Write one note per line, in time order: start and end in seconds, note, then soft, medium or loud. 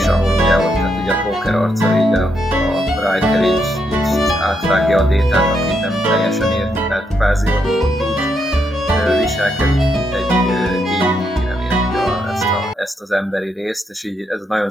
0.03 0.53 E1 medium
0.03 0.71 E2 medium
0.03 0.22 E5 medium
0.23 0.40 D5 medium
0.38 0.57 E3 medium
0.38 0.57 G#3 medium
0.38 0.49 B3 medium
0.38 0.58 B3 medium
0.38 0.49 E4 medium
0.38 0.56 E4 loud
0.38 0.49 B4 medium
0.38 0.58 C#5 loud
0.38 0.49 G#5 medium
0.58 0.75 B3 medium
0.58 0.74 E4 medium
0.58 0.77 A4 medium
0.73 1.24 B1 medium
0.73 1.09 F#2 medium
0.73 1.29 G#4 medium
1.09 1.44 G#2 medium
1.09 1.19 B3 medium
1.09 1.20 E4 medium
1.09 1.20 B4 medium
1.09 1.20 G#5 loud
1.30 1.45 F#4 medium
1.45 1.95 A1 loud
1.45 2.13 A2 medium
1.80 1.99 E3 medium
1.80 1.90 A3 medium
1.80 1.99 A3 loud
1.80 1.99 C#4 medium
1.80 1.90 E4 medium
1.80 1.99 E4 medium
1.80 1.90 C#5 medium
1.80 1.91 A5 medium
2.00 2.16 C#4 medium
2.00 2.16 E4 medium
2.15 2.65 E1 medium
2.15 2.50 B2 medium
2.35 2.53 A4 medium
2.51 2.85 C#3 medium
2.51 2.61 A3 medium
2.51 2.61 E4 medium
2.51 2.61 C#5 medium
2.51 2.71 C#5 medium
2.51 2.61 A5 medium
2.71 2.89 E5 loud
2.87 3.12 D2 medium
2.87 3.20 D3 medium
2.87 3.25 F#5 medium
3.21 3.52 B1 medium
3.21 3.40 D3 medium
3.21 3.31 A3 medium
3.21 3.40 A3 medium
3.21 3.40 D4 loud
3.21 3.32 F#4 medium
3.21 3.39 F#4 loud
3.21 3.32 D5 loud
3.21 3.41 E5 medium
3.21 3.32 A5 medium
3.40 3.57 D4 medium
3.40 3.56 F#4 medium
3.40 3.59 C#5 medium
3.57 3.87 C#2 medium
3.57 4.25 A2 medium
3.57 3.75 D5 loud
3.76 3.95 F#4 soft
3.91 4.23 D2 medium
3.91 4.10 D3 medium
3.91 4.10 A3 medium
3.91 4.02 A3 medium
3.91 4.11 D4 loud
3.91 4.10 F#4 medium
3.91 4.03 F#4 medium
3.91 4.12 A4 medium
3.91 4.03 D5 medium
3.91 4.03 A5 medium
4.11 4.28 D4 medium
4.11 4.27 F#4 medium
4.11 4.31 D5 loud
4.27 4.53 E2 loud
4.27 4.96 E2 medium
4.27 4.83 G#5 medium
4.62 4.93 D2 medium
4.62 4.97 E3 medium
4.62 4.97 G#3 medium
4.62 4.73 B3 medium
4.62 4.97 B3 medium
4.62 4.73 E4 medium
4.62 4.97 E4 medium
4.62 4.74 B4 medium
4.62 4.74 G#5 loud
4.99 5.29 C#2 medium
4.99 5.66 B2 medium
5.18 5.36 B4 medium
5.34 5.64 B1 medium
5.34 5.68 E3 medium
5.34 5.68 G#3 loud
5.34 5.44 B3 medium
5.34 5.69 B3 medium
5.34 5.44 E4 medium
5.34 5.69 E4 medium
5.34 5.44 B4 medium
5.34 5.56 C#5 medium
5.34 5.44 G#5 medium
5.54 5.72 D#5 loud
5.69 6.19 A1 medium
5.69 6.37 A2 medium
5.69 5.88 E5 medium
5.89 6.07 D5 medium
6.04 6.23 E3 medium
6.04 6.24 B3 medium
6.04 6.14 C#4 medium
6.04 6.24 C#4 loud
6.04 6.23 E4 medium
6.04 6.15 A4 medium
6.04 6.26 C#5 medium
6.04 6.15 E5 medium
6.04 6.15 B5 medium
6.25 6.41 C#4 medium
6.25 6.40 E4 medium
6.25 6.40 B4 medium
6.40 6.90 E1 medium
6.40 6.74 A2 medium
6.40 6.52 C#5 medium
6.75 7.09 G#2 medium
6.75 6.86 C#4 medium
6.75 6.86 A4 medium
6.75 6.86 E5 medium
6.75 6.86 B5 loud
7.10 7.61 G1 loud
7.10 7.79 G2 medium
7.46 7.65 D3 medium
7.46 7.65 G3 loud
7.46 7.56 B3 medium
7.46 7.65 B3 medium
7.46 7.57 G4 medium
7.46 7.63 G4 loud
7.46 7.57 D5 medium
7.46 7.57 G5 medium
7.64 7.82 B3 soft
7.64 7.81 G4 medium
7.64 7.82 A#4 medium
7.81 8.32 D2 medium
7.81 8.16 B2 medium
7.81 8.01 B4 medium
8.00 8.18 C#5 medium
8.17 8.51 C#3 medium
8.17 8.27 B3 medium
8.17 8.27 G4 medium
8.17 8.38 D5 medium
8.17 8.28 D5 medium
8.17 8.28 G5 medium
8.36 8.54 D#5 loud
8.52 8.77 D2 medium
8.52 8.86 D3 medium
8.52 8.72 D5 medium
8.72 8.90 C#5 medium
8.87 9.18 E2 medium
8.87 9.06 D3 medium
8.87 8.98 A3 medium
8.87 9.07 A3 medium
8.87 9.07 D4 loud
8.87 8.98 F#4 medium
8.87 9.05 F#4 medium
8.87 9.07 D5 medium
8.87 8.98 D5 loud
8.87 8.99 A5 loud
9.06 9.24 D4 soft
9.06 9.22 F#4 medium
9.06 9.24 E5 medium
9.23 9.54 D2 medium
9.23 9.57 G#2 medium
9.23 9.78 F#5 loud
9.59 9.89 C#2 medium
9.59 9.93 C#3 medium
9.59 9.69 A3 medium
9.59 9.69 F#4 medium
9.59 9.69 D5 medium
9.59 9.69 A5 loud
9.78 9.96 E5 medium
9.94 10.44 B1 loud
9.94 10.62 B2 medium
9.94 10.13 D#5 medium
10.12 10.31 C#5 medium
10.29 10.63 F#3 loud
10.29 10.40 B3 medium
10.29 10.64 B3 medium
10.29 10.64 D#4 loud
10.29 10.40 F#4 loud
10.29 10.64 F#4 medium
10.29 10.50 B4 medium
10.29 10.40 D#5 medium
10.29 10.40 B5 loud
10.49 10.66 A4 medium
10.65 11.15 F#2 medium
10.65 11.33 F#2 medium
10.65 10.84 B4 loud
10.85 11.03 G#4 medium
11.00 11.19 F#3 medium
11.00 11.10 B3 medium
11.00 11.19 B3 medium
11.00 11.20 D#4 medium
11.00 11.10 F#4 medium
11.00 11.18 F#4 medium
11.00 11.10 D#5 loud
11.00 11.11 B5 loud
11.19 11.36 D#4 soft
11.19 11.37 E4 medium
11.19 11.35 F#4 medium
11.36 11.86 B1 loud
11.36 12.04 B2 medium
11.36 11.57 D#4 medium
11.55 11.73 E4 medium
11.70 11.89 F#3 medium
11.70 11.81 B3 medium
11.70 11.90 B3 medium
11.70 11.90 D#4 medium
11.70 11.81 F#4 medium
11.70 11.90 F#4 medium
11.70 11.90 F#4 loud
11.70 11.81 D#5 medium
11.70 11.81 B5 medium
11.90 12.07 D#4 soft
11.90 12.07 F#4 medium
11.90 12.09 G4 loud
12.06 12.56 F#2 medium
12.06 12.40 A2 medium
12.06 12.25 F#4 medium
12.26 12.43 G4 medium
12.41 12.73 G#2 medium
12.41 12.51 B3 medium
12.41 12.51 F#4 medium
12.41 12.63 G#4 medium
12.41 12.52 D#5 medium
12.41 12.52 B5 medium
12.62 12.73 A4 medium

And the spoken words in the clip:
és ahol ugye ott hát ugye a póker arccal így a, a Riker így, így átvágja a détát, aki így nem teljesen érti, tehát kvázi ott, ott úgy viselkedik, mint egy gép, aki nem érti a, ezt, a, ezt az emberi részt, és így ez nagyon